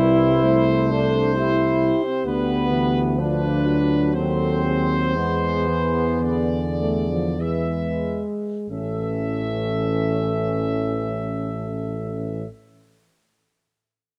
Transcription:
Already playing: tuba C2, trombone section E4, trumpet section C5
0.00 euphonium G3, french horn section B4
0.42 euphonium A3, french horn section C5
0.88 trombone section D4, french horn section A4
1.33 trombone section E4, french horn section G4
2.04 trombone section C4
2.24 tuba D2, euphonium D3, trombone section B3, trumpet section B4
2.71 euphonium E3
3.18 euphonium F3, trombone section D4, french horn section F4, trumpet section B4
3.66 euphonium F#3
4.14 tuba D#2, trombone section C4, french horn section A4, trumpet section C5
4.63 french horn section G#4
5.14 tuba E2, euphonium G#3, trombone section B3, french horn section G#4
5.68 euphonium E3
6.21 euphonium D3, trumpet section D5
6.79 trombone section A3
7.09 trombone section F3
7.39 euphonium E3, trombone section G#3, french horn section B4, trumpet section E5
8.68 tuba A1, euphonium E3, trombone section C#4, french horn section A4, trumpet section E5

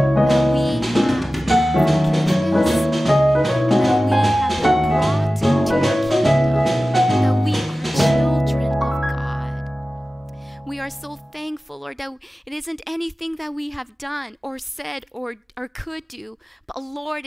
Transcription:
Already playing: upright bass C#2, grand piano E4 C#5
0.15 grand piano E3 G#3 B3 D#5
0.29 snare, hi-hat pedal
0.69 upright bass A#1
0.82 snare
0.95 grand piano F3 G#3 C4 D4, snare
1.08 upright bass C2, floor tom, hi-hat pedal
1.22 floor tom
1.34 floor tom
1.47 upright bass D#2, grand piano A4 F#5, brush sweep, kick, snare, crash
1.74 grand piano D#3 F#3 A3 C#4 G#4 E5
1.86 upright bass E2, snare, hi-hat pedal
2.13 snare
2.26 upright bass F#2, brush sweep, snare
2.30 grand piano E4 C#5
2.52 grand piano G#3 A3 C#4 E4 B4
2.56 grand piano D#4
2.64 upright bass D#2, snare, hi-hat pedal
2.69 grand piano E4 C#5
2.92 snare
3.05 upright bass C#2, grand piano D#5, brush sweep, snare
3.09 grand piano G#4
3.35 grand piano D#4 B4
3.43 upright bass B1, snare, hi-hat pedal
3.49 grand piano E4 C#5
3.70 grand piano G#3 C4 D#4 F#4, snare
3.82 upright bass G#2, brush sweep, snare
3.86 grand piano C5 F#5
4.11 grand piano C5 G#5
4.22 upright bass E2, snare, hi-hat pedal
4.49 snare
4.62 upright bass D#2, grand piano D#3 A3 C#4 F#4 A4 F#5, brush sweep, snare
4.90 grand piano G#4 E5
5.01 upright bass G#1, snare, hi-hat pedal
5.41 upright bass F#1, grand piano A3 C#4 E4 G#4 C#5, brush sweep, snare
5.70 grand piano D#4 B4
5.81 upright bass A1, grand piano E4 C#5, snare, hi-hat pedal
6.10 grand piano F#4 D#5, snare
6.23 upright bass C#2, grand piano B3 C#4 E4 G#4 E5, brush sweep, snare
6.53 grand piano G#4 E5
6.65 upright bass B1, snare, hi-hat pedal
6.94 grand piano C5 F#5, snare
7.08 upright bass G#1, grand piano C4 D#4 F#4 G#4, brush sweep, snare
7.52 upright bass D#2, snare, hi-hat pedal
7.84 snare
7.94 grand piano C#3 G#3
7.99 upright bass C#2, grand piano B3 E5, snare, floor tom
8.06 grand piano E4
8.46 grand piano G#4
8.54 grand piano C#5
8.61 grand piano E5
8.71 grand piano G#5
8.81 grand piano C#6
8.91 grand piano E6
9.03 grand piano G#6

